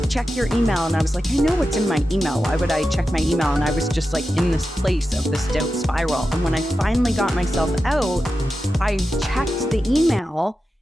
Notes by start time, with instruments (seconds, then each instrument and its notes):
0.03 fm bass D#2, ambient pad G4, kick, closed hi-hat, low conga, shaker
0.17 closed hi-hat, shaker
0.28 open hi-hat, high conga
0.32 ambient pad C5
0.41 fm bass D#1, shaker
0.51 synth stab D4 F4 G4 A#4, kick, clap, closed hi-hat, shaker
0.66 fm bass C3, closed hi-hat, shaker
0.76 open hi-hat
0.90 fm bass G2, closed hi-hat, shaker
1.00 kick, closed hi-hat, shaker
1.14 closed hi-hat, shaker
1.25 fm bass A#1, open hi-hat
1.38 fm bass D#1, synth stab D4 F4 G4 A#4, closed hi-hat, shaker
1.49 kick, clap, closed hi-hat, shaker
1.62 fm bass A#1, synth pluck G4, closed hi-hat, low conga, shaker
1.72 synth stab D4 F4 G4 A#4, synth pluck G4, open hi-hat
1.86 synth stab D4 F4 G4 A#4, high conga, shaker
1.96 fm bass A1, ambient pad G#4, kick, closed hi-hat, low conga, shaker
2.10 closed hi-hat, shaker
2.21 ambient pad C#5, open hi-hat, high conga
2.35 fm bass A2, shaker
2.45 synth stab C#4 E4 G#4 B4, kick, clap, closed hi-hat, shaker
2.58 fm bass F#2, closed hi-hat, shaker
2.70 synth pluck C#5, ambient pad F#5, open hi-hat
2.83 fm bass C#2, synth pluck C#5, closed hi-hat, shaker
2.93 fm bass A2, kick, closed hi-hat, shaker
3.07 kick, closed hi-hat, high conga, shaker
3.18 fm bass C#2, open hi-hat
3.31 synth stab C#4 E4 G#4 B4, closed hi-hat, shaker
3.42 kick, clap, closed hi-hat, shaker
3.55 fm bass A2, synth pluck F#5, closed hi-hat, low conga, shaker
3.66 fm bass E1, synth stab C#4 E4 G#4 B4, synth pluck F#5, open hi-hat
3.80 fm bass A2, synth stab C#4 E4 G#4 B4, closed hi-hat, shaker
3.90 fm bass G1, ambient pad F#4, kick, closed hi-hat, low conga, shaker
4.04 closed hi-hat, shaker
4.15 open hi-hat, high conga
4.28 fm bass G2, ambient pad E5, shaker
4.38 synth stab B3 D4 F#4 A4, ambient pad B4, kick, clap, closed hi-hat, shaker
4.53 fm bass E2, closed hi-hat, shaker
4.63 open hi-hat
4.77 fm bass B1, closed hi-hat, shaker
4.87 kick, closed hi-hat, shaker
5.01 closed hi-hat, shaker
5.12 fm bass D2, open hi-hat
5.25 fm bass G2, synth stab B3 D4 F#4 A4, closed hi-hat, shaker
5.36 kick, clap, closed hi-hat, shaker
5.49 fm bass D1, synth pluck B4, closed hi-hat, low conga, shaker
5.60 synth stab B3 D4 F#4 A4, synth pluck B4, open hi-hat
5.73 synth stab B3 D4 F#4 A4, high conga, shaker
5.84 fm bass D2, kick, closed hi-hat, low conga, shaker
5.98 closed hi-hat, shaker
6.08 open hi-hat, high conga
6.22 fm bass D1, shaker
6.32 synth stab C#4 E4 F#4 A4, kick, clap, closed hi-hat, shaker
6.46 fm bass B2, closed hi-hat, shaker
6.57 synth pluck E4, open hi-hat
6.70 fm bass F#2, closed hi-hat, shaker
6.81 fm bass D1, kick, closed hi-hat, shaker
6.94 kick, closed hi-hat, high conga, shaker
7.05 fm bass F#2, synth pluck B3, open hi-hat
7.18 synth stab C#4 E4 F#4 A4, closed hi-hat, shaker
7.29 kick, clap, closed hi-hat, shaker
7.43 closed hi-hat, low conga, shaker
7.53 fm bass D1, synth stab C#4 E4 F#4 A4, open hi-hat
7.67 fm bass A1, synth stab C#4 E4 F#4 A4, shaker
7.77 fm bass D#2, ambient pad G4, kick, closed hi-hat, low conga, shaker
7.91 closed hi-hat, shaker
8.02 open hi-hat, high conga
8.16 fm bass D#1, shaker
8.26 synth stab D4 F4 G4 A#4, kick, clap, closed hi-hat, shaker
8.40 fm bass C3, closed hi-hat, shaker
8.50 open hi-hat
8.64 fm bass G2, closed hi-hat, shaker
8.75 kick, closed hi-hat, shaker
8.88 closed hi-hat, shaker
8.99 fm bass A#1, open hi-hat
9.12 fm bass D#1, synth stab D4 F4 G4 A#4, closed hi-hat, shaker
9.23 kick, clap, closed hi-hat, shaker
9.36 fm bass A#1, synth pluck G4, closed hi-hat, low conga, shaker
9.47 synth stab D4 F4 G4 A#4, synth pluck G4, open hi-hat
9.60 synth stab D4 F4 G4 A#4, high conga, shaker
9.71 fm bass A1, ambient pad G#4, kick, closed hi-hat, low conga, shaker
9.85 closed hi-hat, shaker
9.96 open hi-hat, high conga
10.09 fm bass A2, closed hi-hat, shaker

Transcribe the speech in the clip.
check your email. And I was like, I know what's in my email. Why would I check my email? And I was just like in this place of this doubt spiral. And when I finally got myself out, I checked the email.